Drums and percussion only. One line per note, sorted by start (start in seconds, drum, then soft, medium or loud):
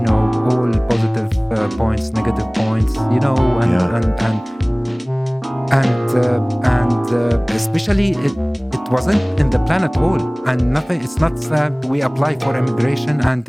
0.07 kick loud
0.07 closed hi-hat medium
0.33 closed hi-hat medium
0.50 closed hi-hat medium
0.73 kick medium
0.73 closed hi-hat soft
0.91 finger snap medium
0.91 snare loud
0.91 closed hi-hat medium
1.17 closed hi-hat soft
1.32 kick medium
1.32 closed hi-hat medium
1.56 snare soft
1.56 closed hi-hat soft
1.71 closed hi-hat medium
1.97 closed hi-hat medium
2.15 closed hi-hat medium
2.39 closed hi-hat soft
2.54 finger snap medium
2.54 snare loud
2.54 closed hi-hat medium
2.80 kick loud
2.80 closed hi-hat soft
2.95 closed hi-hat medium
3.22 closed hi-hat soft
3.36 kick loud
3.36 closed hi-hat medium
3.62 closed hi-hat medium
3.80 closed hi-hat medium
4.02 kick medium
4.02 closed hi-hat soft
4.20 finger snap medium
4.20 snare loud
4.20 closed hi-hat loud
4.46 closed hi-hat medium
4.61 kick medium
4.61 closed hi-hat medium
4.85 snare soft
4.85 closed hi-hat soft
5.00 closed hi-hat medium
5.26 closed hi-hat medium
5.44 closed hi-hat medium
5.68 closed hi-hat soft
5.83 finger snap medium
5.83 snare loud
5.83 closed hi-hat medium
6.10 closed hi-hat soft
6.23 closed hi-hat medium
6.50 closed hi-hat soft
6.65 kick loud
6.65 closed hi-hat medium
6.90 closed hi-hat medium
7.08 closed hi-hat medium
7.31 kick medium
7.31 closed hi-hat soft
7.48 finger snap medium
7.48 snare loud
7.48 closed hi-hat medium
7.75 closed hi-hat soft
7.89 kick medium
7.89 closed hi-hat medium
8.14 closed hi-hat soft
8.28 closed hi-hat medium
8.55 closed hi-hat medium
8.73 closed hi-hat medium
8.97 closed hi-hat soft
9.12 finger snap medium
9.12 snare loud
9.12 closed hi-hat medium
9.38 kick medium
9.38 closed hi-hat soft
9.52 kick loud
9.52 closed hi-hat medium
9.79 closed hi-hat soft
9.93 kick medium
9.93 closed hi-hat medium
10.19 closed hi-hat soft
10.36 closed hi-hat medium
10.59 kick medium
10.59 closed hi-hat soft
10.76 cross-stick loud
10.76 closed hi-hat medium
11.03 closed hi-hat soft
11.17 kick medium
11.17 closed hi-hat medium
11.42 cross-stick soft
11.42 closed hi-hat soft
11.57 closed hi-hat medium
11.83 closed hi-hat soft
12.01 closed hi-hat medium
12.25 closed hi-hat soft
12.40 cross-stick loud
12.40 closed hi-hat medium
12.67 closed hi-hat soft
12.80 closed hi-hat medium
13.07 closed hi-hat soft
13.22 kick loud
13.22 closed hi-hat medium